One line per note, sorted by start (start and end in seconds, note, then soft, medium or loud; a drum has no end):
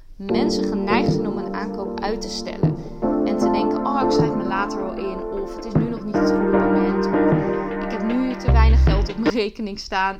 0.29 0.85 G3 medium
0.29 0.85 A#3 medium
0.29 0.85 D4 medium
0.29 0.85 F4 medium
0.29 0.86 A4 medium
0.29 closed hi-hat medium
0.52 closed hi-hat medium
0.89 1.13 G3 medium
0.89 1.13 A#3 medium
0.89 1.14 D4 medium
0.89 1.14 F4 medium
0.89 1.14 A4 medium
0.89 closed hi-hat soft
1.08 snare loud
1.08 closed hi-hat loud
1.29 closed hi-hat medium
1.47 closed hi-hat medium
1.68 closed hi-hat soft
1.85 closed hi-hat medium
2.06 closed hi-hat soft
2.24 closed hi-hat medium
2.45 closed hi-hat soft
2.63 snare loud
2.63 closed hi-hat medium
2.85 closed hi-hat medium
3.02 3.37 A3 medium
3.02 3.37 C4 medium
3.02 3.37 D4 medium
3.02 3.38 F4 medium
3.02 3.38 A4 medium
3.02 closed hi-hat medium
3.24 closed hi-hat medium
3.41 3.96 A3 medium
3.41 3.97 C4 medium
3.41 3.97 D4 medium
3.41 3.97 F4 medium
3.41 3.97 A4 medium
3.41 closed hi-hat medium
3.62 closed hi-hat medium
4.01 4.25 A3 medium
4.01 4.25 C4 medium
4.01 4.25 D4 medium
4.01 4.25 F4 medium
4.01 4.26 A4 medium
4.01 closed hi-hat soft
4.19 snare loud
4.19 closed hi-hat loud
4.40 closed hi-hat medium
4.58 closed hi-hat medium
4.79 closed hi-hat medium
4.98 closed hi-hat medium
5.19 closed hi-hat soft
5.37 closed hi-hat medium
5.58 closed hi-hat medium
5.75 snare loud
5.75 closed hi-hat loud
5.97 closed hi-hat medium
6.14 6.49 G3 medium
6.14 6.49 D4 medium
6.14 6.49 D#4 medium
6.14 6.49 F4 medium
6.14 6.50 A#4 medium
6.14 closed hi-hat medium
6.36 closed hi-hat medium
6.53 7.08 G3 medium
6.53 7.08 D4 medium
6.53 7.09 D#4 medium
6.53 7.09 F4 medium
6.53 7.09 A#4 loud
6.53 closed hi-hat medium
6.75 closed hi-hat medium
7.13 7.37 G3 medium
7.13 7.37 D4 medium
7.13 7.37 D#4 medium
7.13 7.37 F4 medium
7.13 7.37 A#4 medium
7.13 closed hi-hat medium
7.32 snare loud
7.32 closed hi-hat loud
7.53 closed hi-hat soft
7.71 closed hi-hat medium
7.92 closed hi-hat medium
8.10 closed hi-hat medium
8.31 closed hi-hat medium
8.48 8.89 C2 loud
8.48 closed hi-hat medium
8.70 closed hi-hat medium
8.87 9.03 G1 medium
8.87 snare loud
8.87 closed hi-hat loud
9.09 closed hi-hat medium
9.26 9.30 G3 medium
9.26 9.30 D4 medium
9.26 9.30 D#4 medium
9.26 9.30 F4 medium
9.26 closed hi-hat medium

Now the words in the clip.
mensen geneigd zijn om een aankoop uit te stellen. En te denken: oh, ik schrijf me later wel in. Of het is nu nog niet het goede moment. Of ik heb nu te weinig geld op mijn rekening staan.